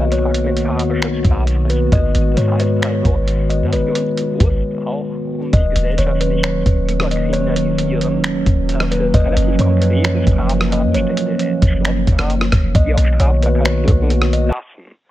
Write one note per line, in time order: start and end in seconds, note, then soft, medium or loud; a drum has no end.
0.00 0.70 B1 loud
0.00 5.49 D#3 medium
0.00 1.88 A#3 medium
0.00 5.49 B3 medium
0.00 5.49 F#4 medium
0.00 0.11 D#5 medium
0.12 0.54 C#5 loud
0.12 closed hi-hat medium
0.34 closed hi-hat medium
0.57 closed hi-hat medium
0.68 0.98 D#2 loud
0.79 closed hi-hat medium
0.96 1.23 B1 loud
1.02 finger snap loud
1.02 closed hi-hat medium
1.25 1.90 B1 loud
1.25 kick medium
1.25 closed hi-hat medium
1.47 closed hi-hat medium
1.69 1.91 B4 medium
1.69 closed hi-hat medium
1.92 2.14 G#1 loud
1.92 5.50 G#3 medium
1.92 2.35 D#5 loud
1.92 kick loud
1.92 closed hi-hat medium
2.15 2.36 G#1 loud
2.15 closed hi-hat medium
2.37 3.02 G#2 loud
2.37 2.59 C#5 medium
2.37 closed hi-hat medium
2.59 2.81 B4 medium
2.59 closed hi-hat medium
2.82 3.46 C#5 medium
2.82 finger snap loud
2.82 closed hi-hat medium
3.05 3.63 G#1 loud
3.05 kick medium
3.05 closed hi-hat medium
3.28 closed hi-hat medium
3.50 3.71 D#5 medium
3.50 closed hi-hat medium
3.61 3.74 G#2 loud
3.73 3.83 G#1 loud
3.73 4.15 B4 loud
3.73 closed hi-hat medium
3.95 closed hi-hat medium
4.17 closed hi-hat medium
4.40 4.62 G#1 loud
4.40 kick loud
4.40 closed hi-hat medium
5.53 5.75 D#1 loud
5.53 9.10 D#3 medium
5.53 12.71 F#3 medium
5.53 14.53 A#3 medium
5.53 12.71 C#4 medium
5.53 5.96 D#5 medium
5.53 kick loud
5.53 closed hi-hat medium
5.76 5.97 D#1 loud
5.76 closed hi-hat medium
5.98 6.63 D#1 loud
5.98 6.20 C#5 medium
5.98 closed hi-hat medium
6.21 6.42 B4 medium
6.21 closed hi-hat medium
6.43 7.07 C#5 medium
6.43 finger snap loud
6.43 closed hi-hat medium
6.66 7.92 D#1 loud
6.66 kick medium
6.66 closed hi-hat medium
6.89 closed hi-hat medium
7.00 cross-stick medium
7.11 7.32 D#5 medium
7.11 closed hi-hat medium
7.33 7.76 C#5 loud
7.33 closed hi-hat medium
7.56 closed hi-hat medium
7.78 closed hi-hat medium
7.90 8.20 F#1 loud
8.01 closed hi-hat medium
8.18 8.45 D#1 loud
8.24 finger snap loud
8.24 closed hi-hat medium
8.46 9.11 D#1 loud
8.46 kick medium
8.46 closed hi-hat medium
8.69 closed hi-hat medium
8.80 cross-stick medium
8.91 9.13 B4 medium
8.91 closed hi-hat medium
9.14 9.36 F#1 loud
9.14 12.71 F3 medium
9.14 9.57 D#5 loud
9.14 kick loud
9.14 closed hi-hat medium
9.37 9.58 F#1 loud
9.37 closed hi-hat medium
9.59 10.24 F#2 loud
9.59 9.81 C#5 medium
9.59 closed hi-hat medium
9.82 10.03 B4 medium
9.82 closed hi-hat medium
10.04 10.68 C#5 medium
10.04 finger snap loud
10.04 closed hi-hat medium
10.27 10.85 F#1 loud
10.27 kick medium
10.27 closed hi-hat medium
10.49 closed hi-hat medium
10.61 cross-stick medium
10.72 10.93 D#5 medium
10.72 closed hi-hat medium
10.83 10.96 F#2 loud
10.94 11.05 F#1 loud
10.94 11.37 C#5 loud
10.94 closed hi-hat medium
11.17 closed hi-hat medium
11.39 closed hi-hat medium
11.62 12.05 F#1 loud
11.62 kick loud
11.62 closed hi-hat medium
11.85 finger snap loud
11.85 closed hi-hat medium
12.07 12.51 F#1 loud
12.07 kick medium
12.07 closed hi-hat medium
12.19 cross-stick loud
12.19 closed hi-hat soft
12.30 closed hi-hat medium
12.41 cross-stick medium
12.52 12.74 F1 loud
12.52 kick loud
12.52 cross-stick loud
12.52 closed hi-hat medium
12.75 12.97 B1 loud
12.75 14.53 D#3 medium
12.75 14.53 B3 medium
12.75 14.53 F#4 medium
12.75 13.18 D#5 loud
12.75 kick loud
12.75 closed hi-hat medium
12.97 13.19 B1 loud
12.97 closed hi-hat medium
13.20 13.85 B1 loud
13.20 13.41 C#5 medium
13.20 closed hi-hat medium
13.43 13.64 B4 medium
13.43 closed hi-hat medium
13.65 14.29 C#5 medium
13.65 finger snap loud
13.65 closed hi-hat medium
13.88 14.53 B1 loud
13.88 kick medium
13.88 closed hi-hat medium
14.10 closed hi-hat medium
14.22 cross-stick medium
14.33 14.53 D#5 medium
14.33 closed hi-hat medium